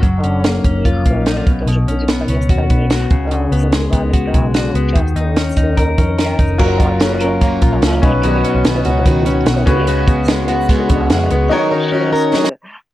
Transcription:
Already playing: clean electric guitar F#4
0.03 picked electric bass F#1, clean electric guitar F#3, kick, closed hi-hat
0.23 picked electric bass F#1, clean electric guitar C#4, closed hi-hat
0.44 clean electric guitar A#3, snare, closed hi-hat
0.64 picked electric bass F#1, clean electric guitar C#4, kick, closed hi-hat
0.85 picked electric bass F1, clean electric guitar F4, kick, closed hi-hat
1.06 picked electric bass A#1, clean electric guitar A#3, kick, closed hi-hat
1.26 clean electric guitar D#4, snare, closed hi-hat
1.37 clean electric guitar F4
1.47 picked electric bass B1, clean electric guitar B2, kick, closed hi-hat
1.67 picked electric bass B1, clean electric guitar B2, closed hi-hat
1.87 picked electric bass B1, clean electric guitar C#4, closed hi-hat
2.08 clean electric guitar B3, snare, closed hi-hat
2.28 picked electric bass C#2, clean electric guitar C#4, closed hi-hat
2.49 picked electric bass D#2, clean electric guitar F#4, kick, closed hi-hat
2.70 picked electric bass B1, clean electric guitar B3, kick, closed hi-hat
2.90 clean electric guitar F#4, snare, closed hi-hat
3.10 picked electric bass C#2, clean electric guitar C#3, kick, closed hi-hat
3.31 clean electric guitar C#3, closed hi-hat
3.52 picked electric bass C#2, clean electric guitar B3, closed hi-hat
3.72 clean electric guitar G#3, snare, closed hi-hat
3.93 picked electric bass C#2, clean electric guitar B3, kick, closed hi-hat
4.13 picked electric bass C#2, clean electric guitar F#4, kick, closed hi-hat
4.34 picked electric bass B1, clean electric guitar G#3, kick, closed hi-hat
4.54 clean electric guitar F#4, snare, closed hi-hat
4.74 picked electric bass C#2, clean electric guitar B3, closed hi-hat
4.96 picked electric bass D#2, clean electric guitar D#3, kick, closed hi-hat
5.16 picked electric bass D#2, clean electric guitar D#4, closed hi-hat
5.36 clean electric guitar C#4, snare, closed hi-hat
5.57 picked electric bass D#2, clean electric guitar D#4, kick, closed hi-hat
5.77 picked electric bass D#2, clean electric guitar A#4, kick, closed hi-hat
5.98 picked electric bass F2, clean electric guitar C#4, kick, closed hi-hat
6.18 clean electric guitar A#4, snare, closed hi-hat
6.39 picked electric bass F1, clean electric guitar D#4, kick, closed hi-hat
6.58 picked electric bass F#1, twelve-string acoustic guitar F#3 A#3 C#4 F4, clean electric guitar F#3 A#4, upright piano F4 F#4 A#4, kick, crash
6.80 twelve-string acoustic guitar A#3 C#4 F4, clean electric guitar F4, kick, closed hi-hat
7.00 twelve-string acoustic guitar F#3 A#3 C#4 F4, clean electric guitar C#4, snare, closed hi-hat
7.20 twelve-string acoustic guitar A#3 C#4 F4, clean electric guitar A#4, closed hi-hat
7.41 twelve-string acoustic guitar F#3 A#3 C#4 F4, clean electric guitar A#3, kick, closed hi-hat
7.61 picked electric bass A#1, twelve-string acoustic guitar A#3 C#4 F4, clean electric guitar F4, kick, closed hi-hat
7.81 picked electric bass C#2, twelve-string acoustic guitar F#3 A#3 C#4 F4, clean electric guitar C#4, snare, closed hi-hat
8.02 picked electric bass B1, clean electric guitar B2, twelve-string acoustic guitar B3 C#4 F#4, upright piano C#4 D#4 B4, kick, closed hi-hat
8.22 picked electric bass B1, twelve-string acoustic guitar B2 D#3 B3 C#4 F#4, clean electric guitar B2 F#4, closed hi-hat
8.43 twelve-string acoustic guitar B3 C#4 F#4, clean electric guitar C#4, closed hi-hat
8.55 picked electric bass B1
8.64 twelve-string acoustic guitar D#3 B3 C#4 F#4, clean electric guitar B3, snare, closed hi-hat
8.84 picked electric bass C#2, twelve-string acoustic guitar B3 C#4 F#4, clean electric guitar F#4, closed hi-hat
9.05 twelve-string acoustic guitar B2 D#3 B3 C#4 F#4, clean electric guitar D#3, kick, closed hi-hat
9.25 twelve-string acoustic guitar B3 C#4 F#4, clean electric guitar C#4, closed hi-hat
9.46 picked electric bass B1, twelve-string acoustic guitar D#3 B3 C#4 F#4, clean electric guitar B3, snare, closed hi-hat
9.66 picked electric bass C#2, clean electric guitar C#3, twelve-string acoustic guitar B3 F#4, upright piano C#4 F#4 B4, kick, closed hi-hat
9.70 twelve-string acoustic guitar G#3
9.87 twelve-string acoustic guitar C#3 G#3 B3 F#4, clean electric guitar C#3 F#4, closed hi-hat
10.06 twelve-string acoustic guitar G#3 B3 F#4, clean electric guitar B3, kick, closed hi-hat
10.26 twelve-string acoustic guitar C#3 G#3 B3 F#4, clean electric guitar G#3, snare, closed hi-hat
10.48 twelve-string acoustic guitar G#3 B3 F#4, clean electric guitar F#4, closed hi-hat
10.69 twelve-string acoustic guitar C#3 G#3 B3 F#4, clean electric guitar G#3, kick, closed hi-hat
10.89 picked electric bass C#2, twelve-string acoustic guitar G#3 B3 F#4, clean electric guitar B3, kick, closed hi-hat
11.10 picked electric bass F2, twelve-string acoustic guitar C#3 G#3 B3 F#4, clean electric guitar G#3, snare, closed hi-hat
11.31 picked electric bass C#2, twelve-string acoustic guitar G#3 B3 F#4, clean electric guitar B3, closed hi-hat
11.49 twelve-string acoustic guitar D#3 F#3 C#4 D#4 A#4, clean electric guitar D#3 A#4, upright piano D#4 F#4 C#5
11.71 twelve-string acoustic guitar C#4 D#4 A#4, clean electric guitar D#4
11.92 twelve-string acoustic guitar F#3 C#4 D#4 A#4, clean electric guitar C#4
12.12 twelve-string acoustic guitar C#4 D#4 A#4, clean electric guitar A#4
12.33 twelve-string acoustic guitar D#3 F#3 C#4 D#4 A#4, clean electric guitar F#3, snare
12.44 snare

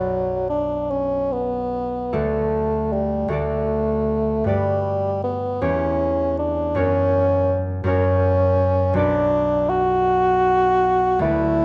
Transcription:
Already playing: harp B1 F#4 B4 D5, bassoon F#3
0.49 bassoon D4
0.91 bassoon C#4
1.33 bassoon B3
2.13 harp D2 F#4 A4 D5, bassoon A3
2.93 bassoon G3
3.28 harp D2 F#4 A4, bassoon A3
3.33 harp D5
4.44 harp G2 F#4 B4, bassoon G3
4.48 harp D5
5.24 bassoon B3
5.61 harp E2 G4 C#5, bassoon C#4
6.39 bassoon D4
6.75 harp F#2 F#4 A#4 C#5, bassoon C#4
7.84 harp F#2 F#4 A#4
7.88 bassoon C#4, harp C#5
8.94 harp B1 F#4 B4, bassoon D4
8.98 harp D5
9.69 bassoon F#4
11.19 harp D2 F#4 B4, bassoon E4
11.24 harp D5

